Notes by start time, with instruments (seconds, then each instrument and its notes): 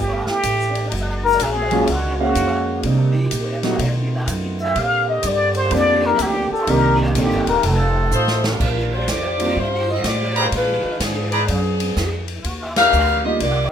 Already playing: upright bass G1, trombone section A3 B3 G4
0.00 muted trumpet G4
0.27 muted trumpet G4, muted upright bass stroke, snare
0.43 upright bass A1, hi-hat pedal, ride
0.75 ride
0.92 upright bass F#1, trombone section G#3 A#3 F#4, ride
1.24 muted trumpet A#4
1.40 upright bass A#1, muted trumpet G#4, hi-hat pedal, ride
1.71 grand piano F#3 G#3 A#3 C#4 F4, ride
1.87 upright bass C#2, muted trumpet F#4, ride
2.19 grand piano G#3 A#3 C#4 F#4 F5, muted trumpet F#4
2.35 upright bass F2, hi-hat pedal, ride
2.83 upright bass C3, trombone section D#3 C4 G4, grand piano G3 A#3 C4 D4 D#4, ride
3.31 upright bass A#2, hi-hat pedal, ride
3.63 grand piano F#3 A3 B3 D#4 F#4, snare, ride
3.79 upright bass B2, trombone section A3 B3 F4, ride
4.27 upright bass F#2, hi-hat pedal, ride
4.61 muted trumpet E5
4.75 upright bass A#2, trombone section D3 A#3 C4 G4, muted trumpet F5, ride
5.09 muted trumpet D#5
5.23 upright bass G2, muted trumpet D5, hi-hat pedal, ride
5.55 muted trumpet C5, ride
5.71 upright bass F2, grand piano F3 A#3 C4 D4 G4, ride
5.75 muted trumpet D5
6.06 muted trumpet A#4
6.19 upright bass D2, muted trumpet G4, hi-hat pedal, ride
6.51 muted trumpet A4, muted upright bass stroke
6.67 upright bass C2, grand piano D#3 A#3 C4 D4 G4, trombone section D#3 C4, muted trumpet A#4, ride
7.01 muted trumpet D4
7.15 upright bass A#1, grand piano D#3 A#3 C4 D4 A4, muted trumpet G4, hi-hat pedal, ride
7.32 upright bass G1
7.47 upright bass D#1, muted trumpet A#4, ride
7.63 upright bass F1, trombone section A3 F4, muted trumpet A4, ride
8.11 upright bass A1, saxophone section A3 D#4 F4 C5, hi-hat pedal
8.28 snare
8.44 saxophone section G3 D4 F4 A#4, snare
8.60 upright bass A#1, kick, crash
8.93 saxophone section G3 D4 F4 C5
9.08 upright bass F2, saxophone section C4 F4 G4 D5, snare, hi-hat pedal, ride
9.40 grand piano G3 A#3 C4 D4 F4, ride
9.56 upright bass G2, saxophone section G3 D4 F4 C5
9.90 saxophone section C4 F4 A4 D#5
10.04 upright bass A2, saxophone section C4 F4 G4 D5, snare, hi-hat pedal, ride
10.36 saxophone section G3 D4 F4 C5, trumpet section G#4 B4 D5 A#5, ride
10.52 upright bass A#2, saxophone section G#3 D4 F4 B4, ride
10.84 muted upright bass stroke
11.00 upright bass G#2, saxophone section B3 G#4, snare, hi-hat pedal, ride
11.04 saxophone section F3 D4
11.32 saxophone section F3 B3 D4 G#4, trumpet section G#4 B4 D5 A#5, ride
11.48 upright bass F#2, ride
11.80 ride
11.96 upright bass F2, snare, hi-hat pedal
12.28 ride
12.44 upright bass D#2, ride
12.76 saxophone section D4 G4 A#4 F5, snare, ride
12.93 upright bass D2, hi-hat pedal
13.24 grand piano G3 A#3 D4 D#4 F4, saxophone section A#3 F4 G4 D#5
13.40 upright bass C2, saxophone section A#3 F4 G4 D5, ride